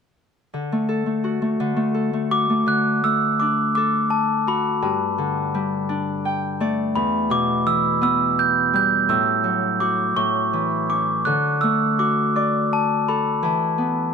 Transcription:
0.54 D3
0.72 A3
0.89 A4
1.06 A3
1.24 F#4
1.42 A3
1.60 D3
1.76 A3
1.94 A4
2.13 A3
2.31 F#4 D6
2.50 A3
2.66 D3 F#6
3.04 A3 E6
3.40 D4 D6
3.75 A4 D6
4.10 A5
4.47 F#4 B5
4.82 G2 A5
5.18 D3
5.54 G3
5.89 D4
6.25 G5
6.60 A3 D5
6.96 E2 B5
7.30 B2 D6
7.66 E3 E6
8.01 B3 E6
8.39 G6
8.73 G3 G6
9.09 A2 E6
9.44 F#3
9.80 F#4 D6
10.16 A2 C#6
10.53 E3
10.89 C#4 D6
11.25 D3 F#6
11.61 A3 E6
11.99 F#4 D6
12.36 D5 D6
12.73 A5
13.08 A4 B5
13.43 E3 A5
13.78 B3

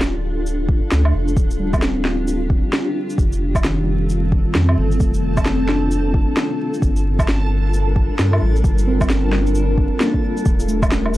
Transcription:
Already playing: D1 D4 F4 A4
0.01 snare, shaker
0.47 shaker
0.69 kick
0.92 D2, snare, shaker
1.05 low woodblock
1.14 F1
1.28 shaker
1.37 D1 G4, kick, shaker
1.51 shaker
1.59 G3
1.73 kick, low woodblock, shaker
1.78 C4
1.82 snare, shaker
2.05 snare
2.28 shaker
2.50 kick
2.73 snare, shaker
3.10 shaker
3.18 F1 C4 A4 A5, kick, shaker
3.33 shaker
3.55 kick, low woodblock, shaker
3.64 D#3, snare, shaker
3.83 G3
4.09 shaker
4.32 kick
4.55 F2, snare, shaker
4.69 low woodblock
4.77 G1
4.92 shaker
5.00 F1 A3, kick, shaker
5.14 shaker
5.37 kick, low woodblock, shaker
5.46 snare, shaker
5.68 D4, snare
5.91 shaker
6.14 kick
6.37 snare, shaker
6.74 shaker
6.82 G1 G3 D4 F4 A4 A#4, kick, shaker
6.96 shaker
7.19 kick, low woodblock, shaker
7.28 snare, shaker
7.74 shaker
7.96 kick
8.19 G2, snare, shaker
8.33 low woodblock
8.41 A1
8.56 shaker
8.64 G1, kick, shaker
8.78 shaker
8.87 C4
9.01 kick, low woodblock, shaker
9.10 snare, shaker
9.33 snare
9.47 shaker
9.55 shaker
9.78 kick
10.00 A#3, snare, shaker
10.14 kick
10.37 shaker
10.45 D#1 D4 G4, kick, shaker
10.60 shaker
10.68 A3, cabasa
10.82 kick, low woodblock, shaker
10.92 snare, shaker
11.05 low woodblock

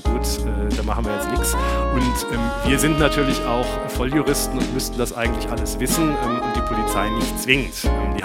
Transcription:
0.05 A#1 G#3 C#4 D4 G#4, kick, closed hi-hat
0.38 A#1, closed hi-hat
0.71 snare, closed hi-hat
1.03 G#3 C#4 D4 F4, closed hi-hat
1.19 A#1 F4
1.36 A#1 A#4, kick, closed hi-hat
1.53 G#3 C#4 D4 F4 C#5
1.69 closed hi-hat
2.01 B4, snare, closed hi-hat
2.21 A#4
2.33 G1 C#4, open hi-hat
2.50 F1
2.65 F1 F3 A3 C4 D#4 G#4, kick, closed hi-hat
2.98 F1, kick, closed hi-hat
3.29 F3 A3 D#4 G#4, snare, closed hi-hat
3.63 A3 C4 D#4 G#4, snare, closed hi-hat
3.95 F1, kick, closed hi-hat
4.11 F1 A3 C4 D#4 G4
4.27 F1 A3 D#4 G#4, snare, closed hi-hat
4.59 F3 A3 D#4 G#4, snare, closed hi-hat
4.93 open hi-hat
5.25 F1 A3 C4 D#4 G#4, kick, closed hi-hat
5.57 F1, kick, closed hi-hat
5.89 F3 A3 D#4 G#4, snare, closed hi-hat
5.94 G#4 C5 D#5
6.10 G#4
6.22 A3 C4 D#4 F4, closed hi-hat
6.26 D#5
6.39 F1 G#4
6.55 F1 D#5, kick, closed hi-hat
6.72 A3 C4 D#4 G#4
6.87 A3 D#4 G#4, closed hi-hat
6.91 C5
7.19 F3 A3 D#4 G#4, snare, closed hi-hat
7.53 F1, open hi-hat
7.69 F1
7.84 A#1 G#3 A#3 C#4 D4 F4 G#4 C#5, kick, closed hi-hat

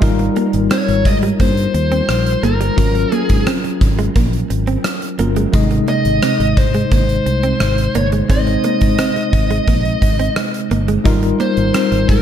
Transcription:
0.01 G#1 G3 D#4 F4 A#4, kick, closed hi-hat
0.19 muted clean electric guitar stroke, closed hi-hat
0.36 A#3, closed hi-hat
0.53 G#1, closed hi-hat
0.71 C4 C#5, cross-stick, closed hi-hat
0.88 G#1, muted clean electric guitar stroke, closed hi-hat
1.05 G#2 D#5, kick, closed hi-hat
1.22 G3, closed hi-hat
1.40 G2 A#3 C5, kick, closed hi-hat
1.57 closed hi-hat
1.74 D#2, muted clean electric guitar stroke, closed hi-hat
1.92 C4, closed hi-hat
2.09 A#1, muted clean electric guitar stroke, cross-stick, closed hi-hat
2.27 closed hi-hat
2.43 G1 A#3 A#4, closed hi-hat
2.61 G3, closed hi-hat
2.77 G#1 F#3 C#4 F4 A#4, kick, closed hi-hat
2.95 muted clean electric guitar stroke, closed hi-hat
3.12 A#3 G#4, closed hi-hat
3.29 G#2, kick, closed hi-hat
3.47 C4, cross-stick, closed hi-hat
3.64 muted clean electric guitar stroke, closed hi-hat
3.81 G#1, kick, closed hi-hat
3.98 G#3, closed hi-hat
4.16 A#1 A#3, kick, closed hi-hat
4.33 closed hi-hat
4.50 G#1, muted clean electric guitar stroke, closed hi-hat
4.67 C4, closed hi-hat
4.84 muted clean electric guitar stroke, cross-stick, closed hi-hat
5.02 closed hi-hat
5.19 G1 F#3 A#3 C#4 F4 A#4, closed hi-hat
5.36 G#3, closed hi-hat
5.53 G#1 C3 G#3 D#4 D#5, kick, closed hi-hat
5.71 muted clean electric guitar stroke, closed hi-hat
5.88 A#3 D#5, closed hi-hat
6.05 G#1, closed hi-hat
6.22 C4, cross-stick, closed hi-hat
6.40 G#1, muted clean electric guitar stroke, closed hi-hat
6.57 G#2 C5, kick, closed hi-hat
6.74 G#3, closed hi-hat
6.91 G#1 A#3 C5, kick, closed hi-hat
7.09 closed hi-hat
7.26 C2, muted clean electric guitar stroke, closed hi-hat
7.43 C4, closed hi-hat
7.60 G#1, muted clean electric guitar stroke, cross-stick, closed hi-hat
7.78 closed hi-hat
7.95 G1 A#3 C#5, closed hi-hat
8.12 G#3, closed hi-hat
8.29 G#1 G#3 C4 D#4 C5 D#5, kick, closed hi-hat
8.47 muted clean electric guitar stroke, closed hi-hat
8.64 A#3, closed hi-hat
8.81 G#2, kick, closed hi-hat
8.98 C4, cross-stick, closed hi-hat
9.16 muted clean electric guitar stroke, closed hi-hat
9.33 G#1, kick, closed hi-hat
9.50 G#3, closed hi-hat
9.67 A#1 A#3, kick, closed hi-hat
9.85 closed hi-hat
10.02 G#1, muted clean electric guitar stroke, kick, closed hi-hat
10.19 C4, closed hi-hat
10.36 muted clean electric guitar stroke, cross-stick, closed hi-hat
10.54 closed hi-hat
10.71 G1 A#3, closed hi-hat
10.88 G#3, closed hi-hat
11.04 G#1 G3 D#4 F4 A#4, kick, closed hi-hat
11.23 muted clean electric guitar stroke, closed hi-hat
11.40 A#3 C5, closed hi-hat
11.57 G#1, closed hi-hat
11.74 C4, cross-stick, closed hi-hat
11.92 G#1, muted clean electric guitar stroke, closed hi-hat
12.09 G#2 A#4, kick, closed hi-hat

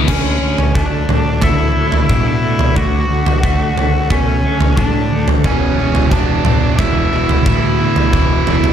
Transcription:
0.08 D2 D3 C#4 C#5, kick, floor tom, crash
0.42 D2
0.58 floor tom
0.75 D2 A3 D4 D5, kick
1.09 D2 D4, floor tom, mid tom
1.41 D2 A3 E4 E5, kick, floor tom
1.76 D2 F#3
1.92 floor tom
2.09 B2 D4, kick, mid tom
2.43 A3
2.59 floor tom
2.76 D2 D3 F#4 F#5, kick, floor tom
3.09 D2
3.26 floor tom
3.43 D2 A3, kick
3.77 floor tom
4.10 B2 A3 C#4 C#5, kick, floor tom
4.43 D2 F#3
4.61 floor tom
4.77 A2 D4 D5, kick, mid tom
5.11 D2 A3
5.28 floor tom
5.44 E1 E2 B2 E3 C#4 C#5, kick, floor tom
5.78 E1 E2 B2 E3
5.95 floor tom
6.11 E1 E2 B2 E3 D4 D5, kick
6.45 E1 E2 B2 E3, floor tom, mid tom
6.78 E1 E2 B2 E3 E4 E5, kick, floor tom
7.12 E1 E2 B2 E3
7.29 floor tom
7.46 D2 E2 B2 E3, kick, mid tom
7.79 E2 B2 E3
7.96 floor tom
8.13 E1 E2 B2 E3, kick, floor tom
8.47 E1 E2 B2 E3, floor tom
8.64 floor tom

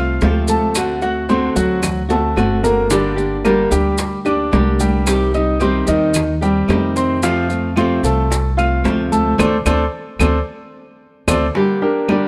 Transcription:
Already playing: C2 A3 C4 F4 F5 F6
0.21 D2 C3 F3 A3 C4 F4, high bongo, low bongo, high conga, maracas
0.48 A3 A4 A5, high conga, maracas
0.75 D3 A3 C4 F#4, high bongo, high conga, claves, maracas
1.02 A3 C4 F#4 F#5 F#6, high bongo, high conga, maracas
1.29 D3 A3 C4 F#4 C5 C6, high bongo, high conga, maracas
1.56 D2 F#3 A3 C4 F#4 F#5, high bongo, maracas
1.82 muted nylon-string guitar stroke, high bongo, high conga, low conga, claves, maracas
2.09 A3 C4 F#4 A4 A5, high bongo, high conga, maracas
2.36 G1 D3 A3 C4 F#4, high bongo, high conga, claves, maracas
2.63 A#3 A#4 A#5, low bongo, high conga, maracas
2.90 D3 G3 A#3 D4 G4 D5, high bongo, high conga, maracas
3.16 A#3 D4 G4, high conga, maracas
3.44 D3 G3 A#3 D4 G4 A#4 A#5, high bongo, high conga, claves, maracas
3.71 D2 G3 A#3 D4 G4 G5, high conga, maracas
3.98 muted nylon-string guitar stroke, high bongo, high conga, maracas
4.25 A#3 D4 G4 D5 D6, high conga, claves, maracas
4.51 C2 D3 G3 A#3 D4 G4, high bongo, low bongo, high conga, maracas
4.80 G3 G4 G5, high conga, maracas
5.06 C3 D#3 G3 C4 G4, high bongo, high conga, claves, maracas
5.34 G3 C4 D#4 G4 D#5 D#6, high bongo, high conga, maracas
5.59 C3 D#3 G3 C4 G4 C5 C6, high bongo, high conga, maracas
5.86 D#2 D#3 G3 C4 D#4 G4 D#5, high bongo, high conga, maracas
6.14 muted nylon-string guitar stroke, high bongo, high conga, low conga, claves, maracas
6.41 G3 C4 G4 G5, high bongo, high conga, maracas
6.68 F2 C3 D#3 G3 C4 G4, high bongo, low bongo, high conga, claves, maracas
6.96 C4 C5 C6, maracas
7.22 C3 F3 A3 C4 F4 F5, high bongo, high conga, maracas
7.49 A3 C4 F4, high conga, maracas
7.76 C3 F3 A3 C4 F4 C5 C6, high bongo, high conga, claves, maracas
8.03 C2 A3 C4 F4 A4 A5, high conga, maracas
8.30 muted nylon-string guitar stroke, high bongo, high conga, maracas
8.57 A3 C4 F4 F5 F6, high conga, claves, maracas
8.84 D2 C3 F3 A3 C4 F4, high bongo, low bongo, high conga, maracas
9.12 A3 A4 A5, high conga, maracas
9.38 D2 A3 C4 D4 A4 C5 D5, high bongo, low conga, claves, maracas
9.66 D2 A3 C4 D4 A4 C5 D5, high bongo, low conga, claves, maracas
10.19 D2 A3 C4 D4 A4 C5 D5, high bongo, low conga, claves, maracas
11.27 D2 A3 C4 D4 A4 C5 D5, high bongo, low conga, claves, maracas
11.54 D3 G3 A#3 D4 G4, high bongo, high conga
11.82 A#3 D4 G4 A#4, high conga
12.08 D3 G3 A#3 D4 G4 A#4 D5, high bongo, high conga, claves

